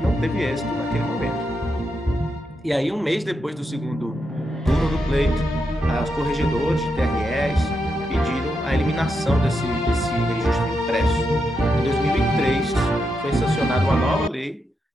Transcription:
0.01 A#1 A#2 D3 F3 A#3 F4 D5 F5 A#5, taiko
0.05 D4
0.18 A#2 A#3
0.32 A#1 A#2 F3
0.47 A#2 D3
0.62 A#1 A#2 A#3
0.77 A#2 F3
0.90 A#1 A#2 D3
1.05 A#2 A#3
1.18 A#1 A#2 D3 G4 G5
1.33 A#2 A#3
1.48 A#1 A#2 F3
1.62 A#2 D3, taiko
1.77 A#1 A#2 A#3 F4 F5
1.93 A#2 F3
2.06 A#1 A#2 D3, taiko
2.20 taiko mid
2.35 D#3
2.42 D#3
2.50 D#3
2.57 D#3
2.64 D#3
2.72 D#3
2.80 D#3
2.87 D#3
2.95 D#3
3.01 D#3
3.10 D#3
3.17 D#3
3.24 D#3
3.32 D#3
3.39 D#3
3.47 D#3
3.54 D#3
3.62 D#3
3.69 D#3
3.77 D#3
3.85 D#3
3.92 D#3
4.00 D#3
4.08 D#3
4.15 D#3
4.22 D#3
4.29 D#3
4.37 D#3
4.46 D#3
4.53 D#3
4.66 D#2 D#3 F3 A#3 D#4 G4 D#5, concert bass drum, taiko, crash
4.81 D#3, taiko mid
5.11 D#3, taiko mid
5.24 D#2 D#3, taiko
5.38 D#3, taiko mid
5.52 D#2 D#3
5.68 D#3
5.81 D#2 D#3 F3 A#3 G4 A#4 A#5, taiko
5.98 D#3
6.40 D#2 D#3, taiko
6.55 D#3, taiko mid
6.68 D#2 D#3, taiko mid
6.85 D#3
6.97 D#2 D#3 F3 G3 A#3 G4 G5, taiko
7.13 D#3, taiko mid
7.42 D#3, taiko mid
7.56 D#2 D#3, taiko
7.71 D#3, taiko mid
7.84 D#2 D#3
7.99 D#3
8.13 D#2 D#3 F3 A#3 F4 G4 F5, taiko
8.28 D#3
8.70 D#2 D#3 G3 G4 G5, taiko
8.85 D#3, taiko mid
9.00 D#2 D#3, taiko mid
9.15 D#3
9.27 A#1 A#2 F3 A#3 D4 F4 F5, taiko
9.44 A#2, taiko mid
9.72 A#2, taiko mid
9.86 A#1 A#2, taiko
10.02 A#2, taiko mid
10.16 A#1 A#2
10.31 A#2
10.43 A#1 A#2 F3 A#3 D4 A#4 A#5, taiko
10.59 A#2
11.02 A#1 A#2, taiko
11.16 A#2, taiko mid
11.30 A#1 A#2, taiko mid
11.46 A#2
11.58 A#1 A#2 F3 A#3 D4 G4 G5, taiko
11.62 G3
11.74 A#2, taiko mid
12.02 A#2, taiko mid
12.17 A#1 A#2, taiko
12.31 A#2, taiko mid
12.45 A#1 A#2
12.61 A#2
12.74 A#1 A#2 F3 A#3 D4 F4 F5, taiko
12.91 A#2
13.31 A#1 A#2 G3 G4 G5, taiko high
13.47 A#2, taiko mid
13.61 A#1 A#2, taiko high
13.76 A#2, taiko low
13.89 D#2 D#3 F3 A#3 D#4 G4 D#5, taiko
14.05 D#3, taiko mid

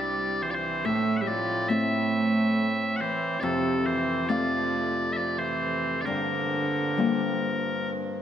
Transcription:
Already playing: C2 G3 C4 D4 E4
0.00 D5
0.43 E3 C5
0.50 F3 D5
0.54 E3 C5
0.83 A2 A3 C4 E5
1.17 F#5
1.21 G3 E5
1.27 F3 D5
1.68 A3 C4 E4 E5
2.96 E3 F#5
3.01 C5
3.40 F2 C3 A3 A4 D5
3.85 E3 C5
4.26 F3 A3 C4 D5 F5
5.13 F3 D5 E5
5.37 E3 C5
6.01 D3 D5
6.05 G2 F3 A#3 A#4
6.97 G3 A#3 F4

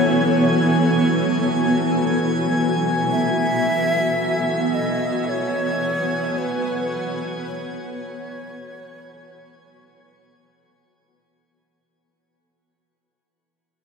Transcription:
Already playing: E3 B3 F#4 A4 C#5 E5 G#5 G#6
2.76 F#5
3.11 E5
3.83 B4
4.74 D#5
5.29 C#5
6.38 B4
7.47 C#5

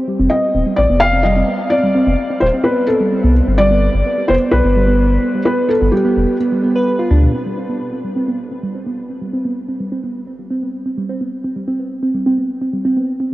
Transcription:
0.08 G3
0.19 F1 C4
0.30 B3 D#5
0.55 D#1 C4
0.66 G3
0.76 A1 C4 D5
0.90 F1 B3
1.00 F5
1.13 C4
1.23 G3 D#5
1.36 C4
1.48 B3
1.70 C4 D5
1.83 G3
1.95 C4
2.07 F1 B3
2.30 C4
2.40 D#1 G3 C5
2.54 C4
2.64 B3 B4
2.87 C4 A4
3.00 G3
3.12 C4
3.24 C2 B3
3.47 G1 C4
3.58 G3 D5
3.71 B3
3.82 B3
3.94 G1
4.06 B3
4.18 G3
4.28 F1 B3 C5
4.41 B3
4.51 B1 B4
4.65 G1 B3
4.76 G3
4.88 B3
5.00 B3
5.23 B3
5.35 G3
5.45 B3 B4
5.58 B3
5.69 A4
5.82 G1 B3
5.92 G3 G4
6.05 B3
6.17 F1 B3
6.40 B3
6.52 G3
6.64 B3
6.75 B4
6.99 F4
7.11 D2 D4
7.22 B2
7.34 C4
7.46 G3
7.58 C4
7.69 B3
7.93 C4
8.04 G3
8.16 C4
8.28 B3
8.51 C4
8.63 G3
8.75 C4
8.86 B3
9.10 C4
9.22 G3
9.33 C4
9.45 B3
9.69 C4
9.80 G3
9.92 C4
10.04 B3
10.27 C4
10.39 G3
10.50 C4
10.62 B3
10.86 C4
10.97 G3
11.09 C4
11.21 B3
11.44 C4
11.56 G3
11.68 C4
11.79 B3
12.03 C4
12.15 G3
12.26 C4
12.38 B3
12.62 C4
12.73 G3
12.85 C4
12.97 B3
13.20 C4

